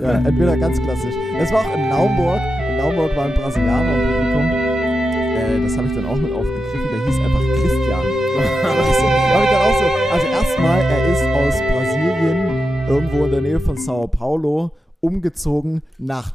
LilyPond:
<<
  \new Staff \with { instrumentName = "Soprano saxophone" } { \time 11/8 \key c \lydian \tempo 4 = 94 r2 e''8 g''4 fis''8 e''8 d''4 | e''1 r4. | r2 e''8 g''2 d''4 | e''1~ e''8 r4 | }
  \new Staff \with { instrumentName = "Viola" } { \time 11/8 \key c \lydian a'1 g'4. | b'4. b'8 a'4 g'4. b'4 | c''1~ c''4.~ | c''4. a'4. g'2 r8 | }
  \new Staff \with { instrumentName = "Marimba" } { \time 11/8 \key c \lydian b8 g'8 c'8 g'8 c'8 g'8 c'4 g'4 c'8 | b8 g'8 b8 g'8 b8 g'8 b4 g'4 c'8 | c'8 g'8 c'8 g'8 c'8 g'8 c'4 g'4 c'8 | c'8 g'8 c'8 g'8 c'8 g'8 c'4 g'4 c'8 | }
  \new Staff \with { instrumentName = "Upright bass" } { \clef bass \time 11/8 \key c \lydian c,4. g,4. c,4. a,,8 r8 | g,,4. d,4. g,,4. b,,8 r8 | c,4. g,4. c,4. g,8 r8 | c,4. g,4. c,4. g,8 r8 | }
>>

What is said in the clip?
ja, entweder ganz klassisch. Das war auch in Naumburg. In Naumburg war ein Brasilianer im Publikum. Äh, das habe ich dann auch mit aufgegriffen. Der hieß einfach Christian. So, weißt du, habe ich dann auch so. Also erstmal, er ist aus Brasilien, irgendwo in der Nähe von Sao Paulo, umgezogen nach